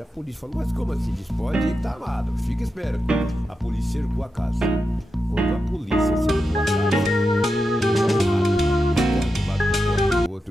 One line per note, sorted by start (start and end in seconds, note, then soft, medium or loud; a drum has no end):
0.53 1.15 A#1 medium
1.30 1.92 A#1 medium
1.54 1.66 G3 soft
1.54 1.67 C4 soft
1.54 1.67 D#4 soft
2.07 2.68 A#1 medium
2.83 3.45 A#1 medium
3.09 3.21 D#3 medium
3.09 3.21 G3 medium
3.09 3.21 A#3 medium
3.09 3.21 D4 medium
3.61 4.22 A#1 medium
4.37 4.99 A#1 medium
4.61 4.74 F3 medium
4.61 4.74 G#3 medium
4.61 4.74 D#4 medium
5.14 5.75 A#1 medium
5.37 5.50 F3 medium
5.37 5.50 G#3 medium
5.37 5.51 D#4 medium
5.91 6.52 A#1 medium
5.91 6.13 F3 soft
5.91 6.13 G#3 medium
5.91 6.13 D#4 soft
5.91 6.31 D#4 medium
6.29 6.66 D#2 medium
6.29 6.40 G4 medium
6.29 ride medium
6.55 6.90 G#4 medium
6.67 7.04 G2 medium
6.67 hi-hat pedal medium
6.67 ride medium
6.91 7.04 D#3 medium
6.91 7.04 A#3 medium
6.91 7.04 C#4 medium
6.91 7.04 G#4 medium
6.91 6.99 A#4 medium
6.91 ride soft
7.05 7.43 G#2 medium
7.05 7.45 A#4 medium
7.05 ride soft
7.44 7.81 A#2 medium
7.44 7.79 G#4 medium
7.44 hi-hat pedal soft
7.44 ride medium
7.81 8.19 A2 medium
7.81 8.22 G4 medium
7.81 ride medium
7.95 snare soft
8.08 snare soft
8.19 8.57 G2 medium
8.19 8.92 F4 medium
8.19 hi-hat pedal medium
8.19 ride medium
8.45 ride soft
8.58 8.95 D2 medium
8.58 ride medium
8.96 9.34 A#1 medium
8.96 9.19 D3 medium
8.96 9.19 A#3 medium
8.96 9.19 C4 medium
8.96 9.19 F#4 medium
8.96 hi-hat pedal soft
8.96 ride medium
9.22 ride soft
9.35 9.72 G1 medium
9.35 ride medium
9.60 9.95 G#4 medium
9.73 10.10 G#1 medium
9.73 hi-hat pedal medium
9.73 ride medium
9.97 10.10 G4 medium
9.97 ride soft
10.11 10.26 A#1 medium
10.11 10.26 F4 medium
10.11 ride medium